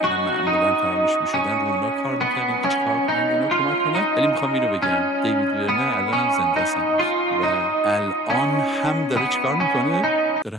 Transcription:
\new Staff \with { instrumentName = "Clean electric guitar" } { \time 4/4 \key ces \lydian \tempo 4 = 69 ges'8 ees'4 des'4 ces'8 des'8 ees'8 | f'8 ees'4 des'4 ces'8 des'8 ees'8 | f'8 ees'4 des'4 ces'8 des'8 ees'8 | }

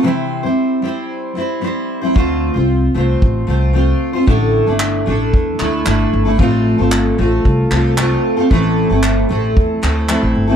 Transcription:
<<
  \new Staff \with { instrumentName = "Steel-string acoustic guitar" } { \time 4/4 \key a \phrygian \tempo 4 = 113 <c e g c' e' c''>8. <g c' e' c''>8. <g c' e' c''>4 <g c' e' c''>8 <g c' e' c''>8. <g c' e' c''>16 | <d a c' f' c''>8. <c' f' c''>8. <a c' f' c''>4 <a c' f' c''>8 <a c' f' c''>8. <c' f' c''>16 | <a, d a d' e' a'>8. <a d' e' a'>8. <a d' e' a'>4 <a d' e' a'>8 <a d' e' a'>8. <a d' e' a'>16 | <a, f a c' f' a'>8. <a c' f' a'>8. <a c' f' a'>4 <a c' f' a'>8 <a c' f' a'>8. <a c' f' a'>16 |
<a, e a c' e' a'>8. <a c' e' a'>8. <a c' e' a'>4 <a c' e' a'>8 <a c' e' a'>8. <a c' e' a'>16 | }
  \new Staff \with { instrumentName = "Upright bass" } { \clef bass \time 4/4 \key a \phrygian r1 | d,8. c,8. c,8 a,,8 c,4 r8 | a,,8. g,,8. a,,8 e,8 d,8 g,,8 g,,8 | a,,8. g,,8. a,,8 c,8 c,4 r8 |
a,,8. g,,8. a,,8 e,8 d,8. a,,16 g,,8 | }
  \new DrumStaff \with { instrumentName = "Drums" } \drummode { \time 4/4 r4 r4 r4 r4 | bd4 r4 bd4 r4 | bd4 hc4 bd8 hc8 hc4 | bd4 hc4 bd8 hc8 hc4 |
bd4 hc4 bd8 hc8 hc4 | }
>>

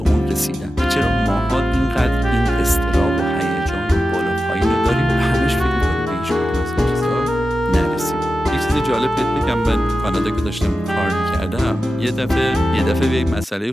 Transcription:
<<
  \new Staff \with { instrumentName = "Cor anglais" } { \time 4/4 \key d \minor \tempo 4 = 125 r4. f'4 e'8 f'4~ | f'8 g'8 f'4. g'4 f'8 | g'4. a'8 f'4. fis'8~ | fis'8 e'8 fis'4. gis'8 ais'4~ |
ais'8 a'4 g'8 a'4. bes'8 | aes'4. r4 g'8 aes'8 r8 | r4. g'8 a'8 r4. | }
  \new Staff \with { instrumentName = "Nylon-string guitar" } { \time 4/4 \key d \minor << { <g c' f'>4 r8 <g c' f'>4. <g c' f'>8 r8 | <aes des' f'>8 r8 <aes des' f'>4 <g des' f'>4. r8 | <a e' g'>4 r8 <a e' g'>4 <a e' g'>8 <a e' g'>4 | <ais d' gis'>8 r8 <ais d' gis'>8 r8 <ais d' gis'>4. r8 |
<g d' f'>4. <g d' f'>4. <g d' f'>8 r8 | <aes d' e'>8 r8 <aes d' e'>8 r8 <aes d' e'>2 | <g c' e'>8 <g c' e'>4 <g c' e'>4 <g c' e'>8 <g c' e'>8 r8 | } \\ { d2 a,2 | bes,2 ees2 | f2 c2 | e2 b,2 |
ees2 bes,2 | bes,2 f2 | a,2 e2 | } >> }
  \new Staff \with { instrumentName = "Upright bass" } { \clef bass \time 4/4 \key d \minor d,2 a,,2 | bes,,2 ees,2 | f,2 c,2 | e,2 b,,2 |
ees,2 bes,,2 | bes,,2 f,2 | a,,2 e,2 | }
  \new DrumStaff \with { instrumentName = "Drums" } \drummode { \time 4/4 <hh bd ss>8 hh8 hh8 <hh bd ss>8 <hh bd>8 hh8 <hh ss>8 <hh bd>8 | <hh bd>8 hh8 <hh ss>8 <hh bd>8 <hh bd ss>8 hh8 hh8 <hh bd>8 | <hh bd ss>8 hh8 hh8 <hh bd ss>8 <hh bd>8 hh8 <hh ss>8 <hh bd>8 | <hh bd>8 hh8 <hh ss>8 <hh bd>8 <hh bd ss>8 hh8 hh8 hh8 |
<hh bd ss>8 hh8 hh8 <hh bd ss>8 <hh bd>8 hh8 <hh ss>8 <hh bd>8 | <hh bd>8 hh8 <hh ss>8 <hh bd>8 <hh bd ss>8 hh8 hh8 <hh bd>8 | <hh bd ss>8 hh8 hh8 <hh bd ss>8 <hh bd>8 hh8 <hh ss>8 <hh bd>8 | }
>>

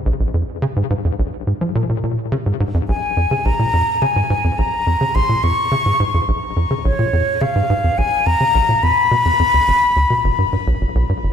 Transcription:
<<
  \new Staff \with { instrumentName = "Flute" } { \time 4/4 \key bes \minor \tempo 4 = 106 r1 | r4 aes''4 bes''4 aes''4 | bes''4 c'''8 des'''4. r4 | des''4 f''4 aes''8 bes''4 ces'''8~ |
ces'''2. r4 | }
  \new Staff \with { instrumentName = "Analog synth bass" } { \clef bass \time 4/4 \key bes \minor bes,,16 bes,,16 f,16 r16 des16 aes,16 aes,16 f,16 bes,,16 r16 aes,16 f16 bes,16 bes,16 bes,16 r16 | des16 aes,16 aes,16 f,16 bes,,16 r16 f,16 des16 bes,,16 bes,16 f,16 r16 des16 aes,16 aes,16 f,16 | bes,,16 r16 f,16 des16 bes,,16 bes,16 f,16 r16 des16 aes,16 aes,16 f,16 bes,,16 r16 f,16 des16 | bes,,16 bes,16 f,16 r16 des16 aes,16 aes,16 f,16 bes,,16 r16 f,16 des16 bes,,16 bes,16 f,16 r16 |
b,16 f,16 f,16 d,16 g,,16 r16 d,16 b,16 g,,16 g,16 g,16 b,,16 g,,16 b,,16 g,16 g,,16 | }
>>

